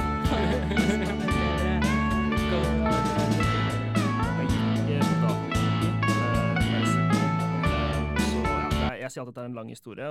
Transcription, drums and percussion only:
0.25 kick loud
0.25 closed hi-hat medium
0.52 closed hi-hat medium
0.78 snare loud
0.78 closed hi-hat medium
1.05 closed hi-hat medium
1.19 snare soft
1.31 kick medium
1.31 closed hi-hat medium
1.58 closed hi-hat medium
1.84 snare loud
1.84 closed hi-hat medium
2.10 kick medium
2.10 closed hi-hat medium
2.37 kick loud
2.37 closed hi-hat medium
2.63 closed hi-hat medium
2.90 snare medium
3.04 snare medium
3.17 snare medium
3.30 snare medium
3.43 kick loud
3.43 closed hi-hat medium
3.43 crash medium
3.70 closed hi-hat medium
3.96 snare loud
3.96 closed hi-hat medium
4.23 kick medium
4.23 closed hi-hat medium
4.49 kick loud
4.49 closed hi-hat medium
4.76 closed hi-hat medium
5.02 snare loud
5.02 closed hi-hat medium
5.29 closed hi-hat medium
5.55 kick loud
5.55 closed hi-hat medium
5.81 closed hi-hat medium
6.08 snare loud
6.08 closed hi-hat medium
6.34 kick medium
6.34 closed hi-hat medium
6.60 kick loud
6.60 closed hi-hat medium
6.87 closed hi-hat medium
7.13 snare medium
7.13 closed hi-hat medium
7.40 closed hi-hat soft
7.66 kick loud
7.66 closed hi-hat medium
7.93 closed hi-hat medium
8.19 snare loud
8.19 closed hi-hat medium
8.33 snare soft
8.45 kick medium
8.45 closed hi-hat soft
8.71 kick loud
8.71 closed hi-hat medium

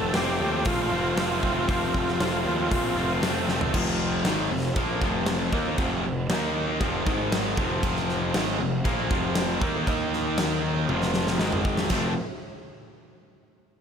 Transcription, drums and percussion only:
0.14 snare loud
0.14 open hi-hat medium
0.65 kick loud
0.65 open hi-hat medium
1.18 snare loud
1.18 open hi-hat medium
1.43 kick medium
1.69 kick loud
1.69 open hi-hat medium
1.94 kick medium
2.08 snare soft
2.20 snare loud
2.20 open hi-hat medium
2.71 kick loud
2.71 open hi-hat medium
3.23 snare loud
3.23 open hi-hat medium
3.48 snare medium
3.61 floor tom medium
3.74 kick loud
3.74 crash loud
3.74 crash medium
3.88 snare soft
4.25 snare loud
4.25 crash medium
4.76 kick loud
4.76 crash medium
5.02 kick loud
5.26 snare loud
5.26 crash medium
5.53 kick loud
5.78 kick loud
5.78 crash medium
6.30 snare loud
6.30 crash medium
6.81 kick loud
6.81 crash medium
7.07 kick loud
7.32 snare loud
7.32 crash medium
7.57 kick loud
7.83 kick loud
7.83 crash medium
7.96 snare soft
8.09 snare soft
8.34 snare loud
8.34 crash medium
8.85 kick loud
8.85 crash medium
9.11 kick loud
9.35 snare loud
9.35 crash medium
9.62 kick loud
9.87 kick loud
9.87 crash medium
10.13 snare soft
10.38 snare loud
10.38 crash medium
10.89 high tom medium
11.02 snare medium
11.14 snare medium
11.27 snare medium
11.39 snare medium
11.52 mid tom medium
11.65 kick loud
11.77 snare loud
11.90 kick loud
11.90 snare loud
11.90 crash medium

